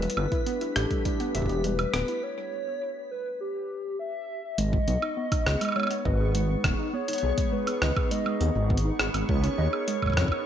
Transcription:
Already playing: A3 B3 E4 A4 B4 C#5 B6
0.00 G3 G4 B4, closed hi-hat
0.10 D4, closed hi-hat
0.17 G1 B3, high woodblock
0.32 E4, kick, closed hi-hat
0.46 B3, closed hi-hat
0.61 E4, closed hi-hat
0.76 A1 G4 A4, cross-stick, closed hi-hat
0.91 G3, kick, closed hi-hat
1.05 G3 G4, kick, closed hi-hat
1.20 B3, closed hi-hat
1.35 E1 E5, kick, closed hi-hat
1.38 kick
1.42 kick
1.46 G4, kick, closed hi-hat
1.64 G3 B4, closed hi-hat
1.79 G3, closed hi-hat, high woodblock
1.94 D1 B3, cross-stick, closed hi-hat
2.08 E4, closed hi-hat
2.23 C#5
3.11 B4
3.41 G4
3.99 E5
4.58 G#1 G#3 B3 D#5 C#6, closed hi-hat
4.65 D#4
4.73 G#3, kick
4.88 B1 B3, closed hi-hat
5.02 D#4, high woodblock
5.17 B3
5.32 D#4, kick, closed hi-hat, high woodblock
5.38 G#4
5.46 C#2 G#4, cross-stick
5.61 G#3, closed hi-hat, high woodblock
5.65 high woodblock
5.69 high woodblock
5.72 C#5, high woodblock
5.76 G#3, high woodblock
5.80 high woodblock
5.83 high woodblock
5.87 B3, closed hi-hat, high woodblock
6.05 G#1 B4 D#5, kick
6.20 G#4
6.35 G#3, closed hi-hat
6.49 G#3
6.64 D#1 B3, kick, cross-stick, closed hi-hat, low conga
6.79 D#4
6.94 B3 C#5
7.08 D#4, closed hi-hat
7.13 closed hi-hat
7.18 closed hi-hat
7.23 B1 G#4
7.38 G#3, kick, closed hi-hat
7.52 G#3 B4
7.67 B3, closed hi-hat, high woodblock
7.82 C#2 D#5, cross-stick, low conga
7.97 G#4, kick, high woodblock
8.11 G#3 D#5, closed hi-hat
8.26 G#3, high woodblock
8.41 D#2 B3, closed hi-hat
8.55 G#1 D#4
8.70 B3, kick
8.77 closed hi-hat
8.85 D#4
8.99 G#1 G#4, cross-stick
9.14 G#1 G#3, closed hi-hat, high woodblock
9.29 C#2 G#3 A#4 C#5, kick
9.44 C#4, closed hi-hat
9.58 D#2 D#5
9.62 C#5
9.73 G#4, high woodblock
9.88 G#3, closed hi-hat
10.02 G#3, kick, high woodblock
10.06 kick, high woodblock
10.10 kick, high woodblock
10.13 C#4, kick
10.17 F2, kick, cross-stick, closed hi-hat, high woodblock
10.21 kick, high woodblock
10.24 kick, high woodblock
10.28 D#4, kick, high woodblock

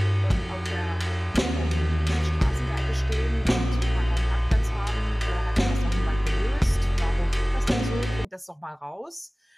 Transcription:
Already playing: G2
0.30 F2, kick, ride
0.65 ride
1.00 ride
1.34 D#2, snare, ride
1.71 ride
2.07 snare, ride
2.41 C2, kick, ride
2.77 ride
3.12 ride
3.45 A#1, snare, ride
3.82 ride
4.17 ride
4.51 A1, kick, ride
4.87 ride
5.21 ride
5.56 G1, snare, ride
5.92 ride
6.26 ride
6.62 F1, kick, ride
6.98 ride
7.33 ride
7.67 A1, snare, ride
8.03 ride

